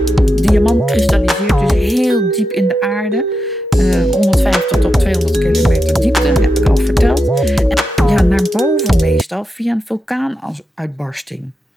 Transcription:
0.00 0.17 B1 loud
0.07 0.46 G#4 medium
0.07 closed hi-hat medium
0.18 0.47 G#1 loud
0.18 kick loud
0.28 closed hi-hat medium
0.38 closed hi-hat soft
0.48 0.80 C#2 loud
0.48 0.66 G#4 loud
0.48 kick loud
0.48 closed hi-hat medium
0.68 0.87 B4 medium
0.68 closed hi-hat medium
0.79 0.95 C#3 loud
0.89 1.27 C#5 medium
0.89 closed hi-hat medium
0.94 1.08 C#2 loud
0.99 closed hi-hat medium
1.09 1.28 B1 loud
1.09 kick medium
1.09 closed hi-hat medium
1.29 1.48 A#4 medium
1.29 clap loud
1.29 closed hi-hat medium
1.49 1.69 C#3 loud
1.49 2.07 G#4 medium
1.49 kick medium
1.49 closed hi-hat medium
1.70 1.89 C#2 loud
1.70 kick loud
1.70 closed hi-hat medium
1.90 closed hi-hat medium
1.97 closed hi-hat medium
2.04 closed hi-hat soft
2.10 2.29 G4 loud
2.31 2.49 A#4 medium
2.51 2.89 B4 medium
2.92 3.10 A#4 medium
3.12 3.30 G4 medium
3.32 3.70 A#4 medium
3.72 4.11 G#1 loud
3.72 3.91 G#4 loud
3.72 kick loud
3.72 closed hi-hat medium
3.72 crash loud
3.93 4.11 B4 medium
3.93 closed hi-hat medium
4.13 4.51 C#5 medium
4.13 closed hi-hat medium
4.23 closed hi-hat medium
4.33 4.53 G#1 loud
4.33 kick medium
4.33 closed hi-hat medium
4.53 4.72 B4 medium
4.53 clap loud
4.53 closed hi-hat medium
4.74 4.93 B1 loud
4.74 5.31 G#4 medium
4.74 kick medium
4.74 closed hi-hat medium
4.94 5.36 D#2 loud
4.94 kick loud
4.94 closed hi-hat medium
5.14 closed hi-hat medium
5.21 closed hi-hat medium
5.28 closed hi-hat soft
5.35 5.51 G1 loud
5.35 5.53 G#4 loud
5.35 closed hi-hat medium
5.50 5.64 D#2 loud
5.55 5.73 B4 medium
5.55 open hi-hat loud
5.65 5.94 D#2 loud
5.65 kick loud
5.75 6.13 C#5 medium
5.75 closed hi-hat medium
5.82 closed hi-hat medium
5.89 closed hi-hat medium
5.95 6.34 B1 loud
5.95 closed hi-hat medium
6.16 6.34 B4 medium
6.16 clap loud
6.16 closed hi-hat medium
6.36 6.65 B1 loud
6.36 6.54 G4 medium
6.36 kick medium
6.36 closed hi-hat medium
6.56 6.94 G#4 medium
6.56 closed hi-hat medium
6.66 6.96 G#1 loud
6.66 kick loud
6.77 closed hi-hat medium
6.87 closed hi-hat soft
6.97 7.29 C#2 loud
6.97 7.15 G#4 loud
6.97 kick loud
6.97 closed hi-hat medium
7.17 7.35 B4 medium
7.17 closed hi-hat medium
7.27 7.44 C#3 loud
7.37 7.75 C#5 medium
7.37 closed hi-hat medium
7.42 7.57 C#2 loud
7.47 closed hi-hat medium
7.58 7.77 B1 loud
7.58 kick medium
7.58 closed hi-hat medium
7.78 7.96 A#4 medium
7.78 clap loud
7.78 closed hi-hat medium
7.98 8.18 C#3 loud
7.98 8.55 G#4 medium
7.98 kick loud
7.98 closed hi-hat medium
8.18 8.38 C#2 loud
8.18 kick loud
8.18 closed hi-hat medium
8.39 closed hi-hat medium
8.45 closed hi-hat medium
8.52 closed hi-hat soft
8.59 8.77 G4 loud
8.59 closed hi-hat medium
8.79 8.97 A#4 medium
8.79 closed hi-hat medium
8.86 9.19 D#2 loud
8.86 kick loud
8.86 closed hi-hat medium
8.93 closed hi-hat medium
8.99 9.21 B4 medium
8.99 closed hi-hat medium

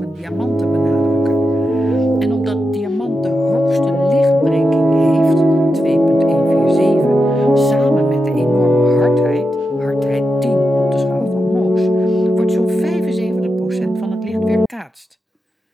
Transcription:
0.29 1.64 G#2 soft
0.29 1.65 C#4 soft
0.29 2.35 E4 soft
0.29 1.69 G#4 medium
1.68 2.71 G#2 soft
1.68 2.72 C4 soft
1.68 1.95 A4 medium
1.93 2.17 C5 soft
2.15 2.38 G#4 soft
2.39 2.62 A4 soft
2.60 2.86 G#4 soft
2.85 3.07 F#4 soft
3.05 4.43 C#3 soft
3.05 4.38 C#4 soft
3.05 4.44 C#4 medium
3.05 3.97 E4 medium
3.96 4.43 C#5 medium
4.41 5.71 D#3 soft
4.41 5.70 C#4 soft
4.41 5.73 E4 medium
4.41 4.86 A4 medium
4.85 5.09 G#4 soft
5.07 5.30 E4 medium
5.28 5.74 F#4 medium
5.72 7.04 E3 medium
5.72 9.38 G#3 soft
5.72 7.00 C#4 medium
5.72 6.41 E4 medium
6.58 7.04 F#4 medium
7.02 8.36 C#3 soft
7.02 7.49 B3 medium
7.02 8.06 G#4 medium
7.47 7.92 C#4 medium
7.91 8.34 D#4 medium
8.34 9.43 B2 medium
8.34 9.41 D4 medium
8.34 9.28 B4 medium
9.26 9.73 A4 medium
9.72 11.17 C#3 soft
9.72 11.18 G#3 soft
9.72 11.23 C#4 soft
9.72 9.97 G#4 medium
9.96 10.21 A4 medium
10.20 10.46 G#4 medium
10.45 10.71 F#4 soft
10.69 11.21 F4 soft
11.20 13.92 F#3 soft
11.20 12.64 A3 soft
11.20 13.56 A3 soft
11.20 12.75 F#4 soft
12.77 13.31 A3 soft
13.30 13.82 B3 soft
13.81 14.30 A3 soft
14.30 14.66 F#2 soft
14.30 14.66 A3 medium

